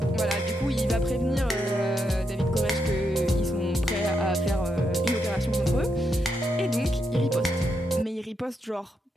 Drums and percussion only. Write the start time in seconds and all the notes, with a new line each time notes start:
0.02 mid tom
0.18 open hi-hat, cabasa
0.31 finger snap, open hi-hat, cabasa
0.48 open hi-hat, cabasa
0.78 open hi-hat, cabasa
0.90 kick, mid tom, open hi-hat, cabasa
1.08 cabasa
1.37 kick, open hi-hat, cabasa
1.50 finger snap, open hi-hat, cabasa
1.67 open hi-hat, cabasa
1.97 open hi-hat, cabasa
2.09 kick, open hi-hat, cabasa
2.28 cabasa
2.40 mid tom
2.57 open hi-hat, cabasa
2.69 finger snap, open hi-hat, cabasa
2.85 kick, mid tom, open hi-hat, cabasa
3.16 open hi-hat, cabasa
3.28 kick, mid tom, open hi-hat, cabasa
3.46 cabasa
3.75 kick, open hi-hat, cabasa
3.88 finger snap, open hi-hat, cabasa
4.05 open hi-hat, cabasa
4.35 open hi-hat, cabasa
4.47 kick, open hi-hat, cabasa
4.65 cabasa
4.78 mid tom
4.95 open hi-hat, cabasa
5.07 finger snap, open hi-hat, cabasa
5.24 open hi-hat, cabasa
5.54 open hi-hat, cabasa
5.66 kick, mid tom, open hi-hat, cabasa
5.84 cabasa
6.12 kick, open hi-hat, cabasa
6.26 finger snap, open hi-hat, cabasa
6.43 open hi-hat, cabasa
6.73 open hi-hat, cabasa
6.85 kick, open hi-hat, cabasa
7.03 cabasa
7.15 mid tom
7.32 open hi-hat, cabasa
7.45 finger snap, open hi-hat, cabasa
7.61 kick, mid tom, open hi-hat, cabasa
7.91 open hi-hat, cabasa